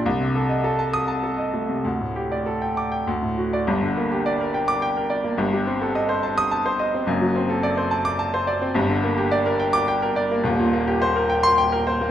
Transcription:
\new Staff \with { instrumentName = "Grand piano" } { \time 3/4 \key g \minor \tempo 4 = 106 << { r4. ees'''8 r4 | r4. d'''8 r8. d''16 | r4. r16 d'''8 r8. | r4. r16 ees'''8 r8. |
r4. r16 d'''8 r8. | r4. r16 d'''8 r8. | \key c \dorian r4. r16 c'''8 r8. | } \\ { c,16 c16 a'16 ees''16 a'16 a''8 a''16 a'16 ees''16 a16 c16 | d,16 a,16 g'16 d''16 a'16 g''8 g''16 d,16 a,16 fis'8 | <g,, g,>16 d16 bes16 g'16 d''16 bes'16 g''8 g''16 bes'16 d''16 bes16 | <g,, g,>16 g16 c'16 a'16 ees''16 c''16 a''8 a''16 c''16 ees''16 c'16 |
<fis,, fis,>16 fis16 c'16 a'16 d''16 c''16 a''8 a''16 c''16 d''16 c'16 | <g,, g,>16 d16 bes16 g'16 d''16 bes'16 g''8 g''16 bes'16 d''16 bes16 | <ees,, ees,>16 bes,16 bes16 g'16 c''16 bes'16 g''8 g''16 bes'16 c''16 bes16 | } >> }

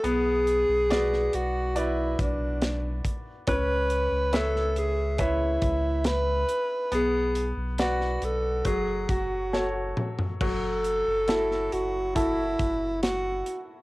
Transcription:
<<
  \new Staff \with { instrumentName = "Grand piano" } { \time 4/4 \key fis \minor \tempo 4 = 69 b4 <fis' b' d''>4 <fis' b' d''>4 r4 | cis'4 <b' cis'' e''>4 <b' cis'' e''>4 r4 | b4 <b' d'' fis''>4 fis4 <fis' a' cis''>4 | fis4 <e' fis' a'>4 <e' fis' a'>4 r4 | }
  \new Staff \with { instrumentName = "Alto saxophone" } { \time 4/4 \key fis \minor gis'4. fis'8 e'8 d'4 r8 | b'4 a'8 gis'8 e'4 b'4 | gis'8 r8 fis'8 a'8 gis'8 fis'4 r8 | a'4. fis'8 e'4 fis'8. r16 | }
  \new Staff \with { instrumentName = "Sub bass" } { \clef bass \time 4/4 \key fis \minor b,,8. b,,8. b,,4 b,,4 r8 | cis,8. cis,4.~ cis,16 cis,4 r8 | b,,8. b,,8. b,,8 fis,,8 fis,,4 r8 | fis,,8. fis,,8. fis,,4 fis,,4 r8 | }
  \new DrumStaff \with { instrumentName = "Drums" } \drummode { \time 4/4 hh8 hh8 <hh sn>16 sn16 hh8 hh8 <hh bd>8 <hh sn>8 <hh bd>8 | <hh bd>8 hh8 <hh sn>16 sn16 hh8 <hh bd>8 <hh bd>8 <hh sn>8 hh8 | hh8 hh8 <hh sn>16 sn16 hh8 <hh bd>8 <hh bd>8 sn8 toml16 tomfh16 | <cymc bd>8 hh8 <hh sn>16 sn16 hh8 <hh bd>8 <hh bd>8 <hh sn>8 hh8 | }
>>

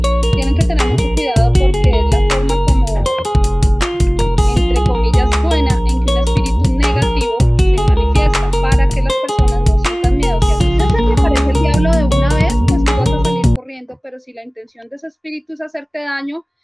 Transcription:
<<
  \new Staff \with { instrumentName = "Clean electric guitar" } { \time 4/4 \key bes \minor \tempo 4 = 159 des''8 bes'4. aes'8 bes'8 bes'8 r8 | ges'8 aes'8 bes'8 aes'4 bes'4. | c''8 aes'4. f'4 bes'8 aes'8 | f'8 aes'8 bes'8 aes'4 bes'4. |
des''8 bes'4. aes'8 bes'8 bes'8 r8 | ges'8 aes'8 bes'8 aes'4 bes'4. | c''8 aes'4. f'4 bes'8 aes'8 | f'8 aes'8 bes'8 aes'4 bes'4. |
des''8 bes'4. aes'8 bes'8 bes'8 r8 | }
  \new Staff \with { instrumentName = "Synth pluck" } { \clef bass \time 4/4 \key bes \minor r1 | r1 | r1 | r1 |
r1 | r1 | r1 | des8 f8 bes8 des'8 des''8 des8 f8 bes8 |
des8 f8 bes8 des'8 des''8 des8 f8 bes8 | }
  \new Staff \with { instrumentName = "808-style bass" } { \clef bass \time 4/4 \key bes \minor bes,,8. bes,,8 f,16 bes,,8. des16 bes,,8 r8 bes,8 | ges,,8. des,8. ges,,4. ges,,4 | r8. f,,8. f,,8 r8 f,,4 f,,8 | bes,,8 c,16 bes,,8. des,4. bes,,4~ |
bes,,8. bes,,8 f,16 bes,,8. des16 bes,,8 r8 bes,8 | ges,,8. des,8. ges,,4. ges,,4 | r8. f,,8. f,,8 r8 f,,4 f,,8 | bes,,8 c,16 bes,,8. des,4. bes,,4~ |
bes,,8. bes,,8 f,16 bes,,8. des16 bes,,8 r8 bes,8 | }
  \new DrumStaff \with { instrumentName = "Drums" } \drummode { \time 4/4 hh8 hh16 bd16 hh8 <hh bd>8 <hc hh>8 <hh bd>8 hh8 <hh bd>8 | <hh bd>8 hh16 bd16 r8 <hh bd>8 <hc hh>8 hh8 <hh bd>8 hh8 | hh8 hh16 bd16 hh8 <hh bd>8 <hc hh>8 <hh bd>8 hh8 <hho bd>8 | <hh bd>8 hh16 bd16 r8 <hh bd>8 <hc hh>8 hh8 <hh bd>8 hh8 |
hh8 hh16 bd16 hh8 <hh bd>8 <hc hh>8 <hh bd>8 hh8 <hh bd>8 | <hh bd>8 hh16 bd16 r8 <hh bd>8 <hc hh>8 hh8 <hh bd>8 hh8 | hh8 hh16 bd16 hh8 <hh bd>8 <hc hh>8 <hh bd>8 hh8 <hho bd>8 | <hh bd>8 hh16 bd16 r8 <hh bd>8 <hc hh>8 hh8 <hh bd>8 hh8 |
hh8 hh16 bd16 hh8 <hh bd>8 <hc hh>8 <hh bd>8 hh8 <hh bd>8 | }
>>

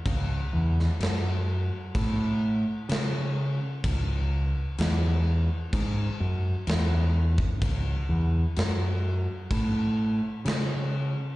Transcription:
<<
  \new Staff \with { instrumentName = "Fingered electric bass" } { \clef bass \time 4/4 \key cis \minor \tempo 4 = 64 cis,8 e,8 fis,4 a,4 cis4 | cis,4 e,4 gis,8 fis,8 e,4 | cis,8 e,8 fis,4 a,4 cis4 | }
  \new DrumStaff \with { instrumentName = "Drums" } \drummode { \time 4/4 <cymc bd>8. sn16 <cymc sn>4 <cymc bd>4 <cymc sn>4 | <cymc bd>4 <cymc sn>4 <cymc bd>4 <cymc sn>8. bd16 | <cymc bd>4 <cymc sn>4 <cymc bd>4 <cymc sn>4 | }
>>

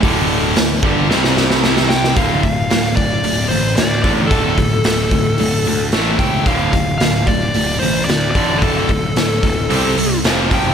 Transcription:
<<
  \new Staff \with { instrumentName = "Lead electric guitar" } { \time 4/4 \key d \minor \tempo 4 = 111 r2. r8 g''8 | f''8 f''4 d''4 c''8 d''8 d''8 | a'2. r8 g''8 | f''8 f''8 f''8 d''4 c''8 d''8 d''8 |
a'2. r8 g''8 | }
  \new Staff \with { instrumentName = "Distorted electric guitar" } { \clef bass \time 4/4 \key d \minor <d, a, d>4 <d, a,>8 <g, d g>8 <c g c'>2 | <d, a, d>8 <d, a,>8 <d, a,>8 <d, a,>8 <d, a,>8 <d, a,>8 <d, a,>8 <d, a, d>8 | <d, a, d>8 <d, a,>8 <d, a,>8 <d, a,>8 <d, a,>8 <d, a,>8 <a, e a>8 <a, e a>8 | <d, a, d>8 <d, a,>8 <d, a,>8 <d, a,>8 <d, a,>8 <d, a,>8 <d, a,>8 <d, a, d>8 |
<d, a, d>8 <d, a,>8 <d, a,>8 <d, a,>8 <c g c'>8 <c g>8 <f, c f>8 <f, c f>8 | }
  \new Staff \with { instrumentName = "Overdriven electric guitar" } { \clef bass \time 4/4 \key d \minor <d, a, d>4 <d, a,>8 <g, d g>8 <c g c'>2 | <d, a, d>8 <d, a,>8 <d, a,>8 <d, a,>8 <d, a,>8 <d, a,>8 <d, a,>8 <d, a, d>8 | <d, a, d>8 <d, a,>8 <d, a,>8 <d, a,>8 <d, a,>8 <d, a,>8 <a, e a>8 <a, e a>8 | <d, a, d>8 <d, a,>8 <d, a,>8 <d, a,>8 <d, a,>8 <d, a,>8 <d, a,>8 <d, a, d>8 |
<d, a, d>8 <d, a,>8 <d, a,>8 <d, a,>8 <c g c'>8 <c g>8 <f, c f>8 <f, c f>8 | }
  \new Staff \with { instrumentName = "Picked electric bass" } { \clef bass \time 4/4 \key d \minor d,,4 d,,8 g,,8 c,2 | d,,8 d,,8 d,,4 d,,8 a,,8 d,8 a,,8 | d,,8 d,,8 d,,8 d,,8 d,,8 d,8 a,,8 cis,8 | d,,8 d,,8 d,,4 d,,8 a,,8 d,8 a,,8 |
d,,8 d,,8 d,,8 d,,8 c,8 c,8 f,,8 f,,8 | }
  \new DrumStaff \with { instrumentName = "Drums" } \drummode { \time 4/4 <hho bd>4 <hho sn>8 bd8 sn16 sn16 sn16 sn16 sn16 sn16 sn16 sn16 | <hho bd>8 <hho bd>8 <hho sn>8 <hho bd>8 hho8 hho8 <hho sn>8 <hho bd>8 | <hho bd>8 <hho bd>8 <hho sn>8 <hho bd>8 hho8 hho8 <hho sn>8 <hho bd>8 | <hho bd>8 <hho bd>8 <hho sn>8 <hho bd>8 hho8 hho8 <hho sn>8 <hho bd>8 |
<hho bd>8 <hho bd>8 <hho sn>8 <hho bd>8 hho8 hho8 <hho sn>8 <hho bd>8 | }
>>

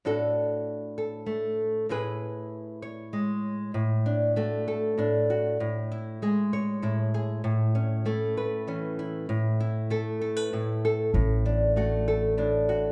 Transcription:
<<
  \new Staff \with { instrumentName = "Nylon-string guitar" } { \time 3/4 \key d \lydian \tempo 4 = 97 << { <d' fis' a'>4. a'4. | <e' gis' b'>4. cis''4. | r8 d'8 fis'8 a'8 d'8 fis'8 | r8 e'8 gis'8 cis''8 e'8 gis'8 |
r8 cis'8 e'8 b'8 cis'8 e'8~ | e'8 e'8 a'8 a'16 b'16 e'8 a'8~ | a'8 d'8 fis'8 a'8 d'8 fis'8 | } \\ { a,2 a4 | a,2 gis4 | a,4 a4 a,4 | a,4 gis4 a,4 |
a,4 a4 e4 | a,4 a4 a,4 | a,4 a4 a,4 | } >> }
  \new Staff \with { instrumentName = "Upright bass" } { \clef bass \time 3/4 \key d \lydian r2. | r2. | r2. | r2. |
r2. | r2. | a,,2. | }
>>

